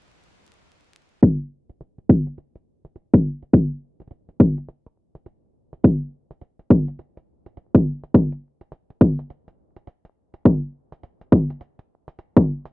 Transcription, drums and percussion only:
1.23 kick loud
1.23 closed hi-hat medium
1.69 closed hi-hat medium
1.81 closed hi-hat medium
1.98 closed hi-hat soft
2.09 kick loud
2.27 closed hi-hat soft
2.38 closed hi-hat medium
2.56 closed hi-hat soft
2.85 closed hi-hat soft
2.96 closed hi-hat medium
3.14 kick loud
3.43 closed hi-hat medium
3.53 kick loud
3.53 closed hi-hat medium
4.00 closed hi-hat soft
4.02 closed hi-hat soft
4.07 closed hi-hat soft
4.11 closed hi-hat medium
4.29 closed hi-hat soft
4.40 kick loud
4.58 closed hi-hat soft
4.69 closed hi-hat medium
4.87 closed hi-hat soft
5.15 closed hi-hat medium
5.26 closed hi-hat medium
5.73 closed hi-hat medium
5.84 kick loud
5.84 closed hi-hat medium
6.31 closed hi-hat medium
6.41 closed hi-hat medium
6.59 closed hi-hat soft
6.70 kick loud
6.88 closed hi-hat soft
6.99 closed hi-hat medium
7.17 closed hi-hat soft
7.46 closed hi-hat soft
7.57 closed hi-hat medium
7.75 kick loud
8.04 closed hi-hat medium
8.14 kick loud
8.14 closed hi-hat medium
8.32 closed hi-hat soft
8.61 closed hi-hat soft
8.72 closed hi-hat medium
8.90 closed hi-hat soft
9.01 kick loud
9.19 closed hi-hat soft
9.30 closed hi-hat medium
9.48 closed hi-hat soft
9.76 closed hi-hat soft
9.87 closed hi-hat medium
10.05 closed hi-hat soft
10.34 closed hi-hat soft
10.45 kick loud
10.45 closed hi-hat medium
10.92 closed hi-hat soft
11.03 closed hi-hat medium
11.21 closed hi-hat soft
11.32 kick loud
11.50 closed hi-hat soft
11.61 closed hi-hat medium
11.79 closed hi-hat soft
12.08 closed hi-hat soft
12.19 closed hi-hat medium
12.37 kick medium
12.65 closed hi-hat soft

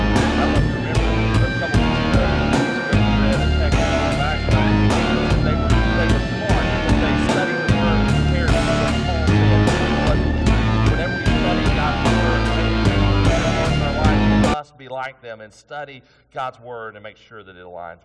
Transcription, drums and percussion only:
0.16 snare loud
0.16 ride loud
0.55 kick medium
0.55 ride medium
0.95 kick loud
0.95 ride medium
1.34 kick loud
1.34 ride loud
1.74 kick loud
1.74 ride medium
2.14 kick loud
2.14 ride medium
2.53 snare loud
2.53 ride medium
2.93 kick loud
2.93 ride medium
3.32 ride medium
3.72 kick loud
3.72 crash loud
4.12 ride medium
4.51 kick loud
4.51 ride medium
4.90 snare loud
4.90 ride loud
5.30 kick medium
5.30 ride medium
5.70 kick loud
5.70 ride medium
6.09 kick loud
6.09 ride loud
6.49 kick loud
6.49 ride medium
6.89 kick loud
6.89 ride medium
7.29 snare loud
7.29 ride loud
7.69 kick loud
7.69 ride medium
8.08 ride medium
8.48 kick loud
8.48 crash loud
8.88 ride medium
9.27 kick loud
9.27 ride medium
9.67 snare loud
9.67 ride loud
10.07 kick loud
10.07 ride medium
10.46 kick loud
10.46 ride medium
10.86 kick loud
10.86 ride medium
11.26 kick loud
11.26 ride medium
11.66 kick loud
11.66 ride medium
12.05 snare loud
12.05 ride loud
12.45 ride medium
12.85 kick loud
12.85 ride medium
13.25 kick loud
13.25 crash loud
13.65 ride medium
14.04 kick loud
14.04 ride medium
14.44 snare loud
14.44 ride loud

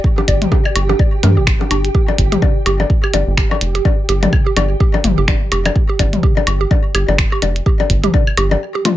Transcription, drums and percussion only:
0.04 kick loud
0.18 low bongo soft
0.28 kick medium
0.28 closed hi-hat medium
0.42 closed hi-hat soft
0.42 mid tom medium
0.52 kick loud
0.52 low bongo soft
0.65 high woodblock medium
0.76 closed hi-hat loud
0.76 high woodblock medium
0.89 low bongo soft
0.99 kick loud
1.23 closed hi-hat loud
1.23 mid tom medium
1.23 low bongo soft
1.47 finger snap loud
1.47 kick loud
1.61 low bongo soft
1.71 closed hi-hat medium
1.71 high woodblock medium
1.85 closed hi-hat soft
1.95 kick loud
2.08 low bongo soft
2.18 kick medium
2.18 closed hi-hat medium
2.32 closed hi-hat soft
2.32 mid tom medium
2.42 kick loud
2.42 low bongo soft
2.66 closed hi-hat medium
2.66 high woodblock medium
2.80 low bongo soft
2.90 kick loud
3.04 high woodblock medium
3.14 closed hi-hat medium
3.14 low bongo soft
3.37 finger snap medium
3.37 kick loud
3.51 low bongo soft
3.51 high woodblock medium
3.61 closed hi-hat medium
3.75 closed hi-hat soft
3.85 kick loud
3.85 low bongo soft
4.09 closed hi-hat medium
4.23 closed hi-hat soft
4.23 mid tom medium
4.23 low bongo soft
4.33 kick loud
4.33 high woodblock medium
4.57 closed hi-hat medium
4.57 low bongo soft
4.57 high woodblock medium
4.80 kick loud
4.94 low bongo soft
5.04 closed hi-hat medium
5.04 mid tom medium
5.28 finger snap loud
5.28 kick loud
5.28 low bongo soft
5.52 closed hi-hat medium
5.52 high woodblock medium
5.66 closed hi-hat soft
5.66 low bongo soft
5.66 high woodblock medium
5.76 kick loud
5.99 kick medium
5.99 closed hi-hat medium
5.99 low bongo soft
6.13 closed hi-hat soft
6.13 mid tom medium
6.23 kick loud
6.37 low bongo soft
6.47 closed hi-hat medium
6.47 high woodblock medium
6.71 kick loud
6.71 low bongo soft
6.95 closed hi-hat medium
6.95 high woodblock medium
7.08 low bongo soft
7.18 finger snap loud
7.18 kick loud
7.32 high woodblock medium
7.42 closed hi-hat medium
7.42 low bongo soft
7.56 closed hi-hat soft
7.66 kick loud
7.80 low bongo soft
7.90 kick medium
7.90 closed hi-hat medium
8.04 closed hi-hat soft
8.04 mid tom medium
8.14 kick loud
8.14 low bongo soft
8.27 high woodblock medium
8.37 closed hi-hat medium
8.37 high woodblock medium
8.51 low bongo soft
8.85 closed hi-hat medium
8.85 mid tom medium
8.85 low bongo soft

